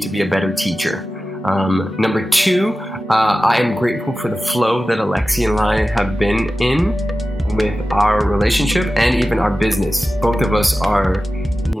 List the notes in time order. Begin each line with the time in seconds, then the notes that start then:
Already playing: D3 G3 A3 B3 F#4 B4 D5 F#5
0.30 D5
0.71 F#5
0.91 E5
1.92 G3 F#4 A4 B4
2.33 D5
2.54 F#5
3.54 D5
3.95 F#5
4.15 D5
5.17 G1 D3 G3 A3 B3 F#4 B4, kick, closed hi-hat
5.37 closed hi-hat
5.47 cross-stick
5.57 D5, closed hi-hat
5.77 G1 F#5, kick, closed hi-hat
5.88 closed hi-hat
5.98 finger snap, closed hi-hat
6.38 closed hi-hat
6.48 cross-stick
6.59 closed hi-hat
6.79 G1 D5, kick, closed hi-hat
6.99 closed hi-hat
7.09 cross-stick
7.20 F#5, closed hi-hat
7.40 G1 E5, kick, closed hi-hat
7.50 closed hi-hat
7.60 finger snap, closed hi-hat
7.90 cross-stick
8.00 closed hi-hat
8.21 G1, kick, closed hi-hat
8.41 G1 B4, kick, closed hi-hat
8.61 closed hi-hat
8.71 cross-stick
8.82 D5, closed hi-hat
9.02 G1 F#5, kick, closed hi-hat
9.12 closed hi-hat
9.22 finger snap, closed hi-hat
9.63 closed hi-hat
9.73 cross-stick
9.83 closed hi-hat
10.03 G1 D5, kick, closed hi-hat
10.23 closed hi-hat
10.33 cross-stick
10.44 F#5, closed hi-hat
10.64 G1 D5, kick, closed hi-hat
10.71 closed hi-hat
10.77 closed hi-hat
10.84 finger snap, closed hi-hat
10.94 A1
11.04 G1, kick
11.15 cross-stick
11.25 closed hi-hat
11.45 G1, kick, closed hi-hat
11.52 closed hi-hat
11.59 closed hi-hat
11.65 E1 E3 G3 D4 B4 D5, kick, closed hi-hat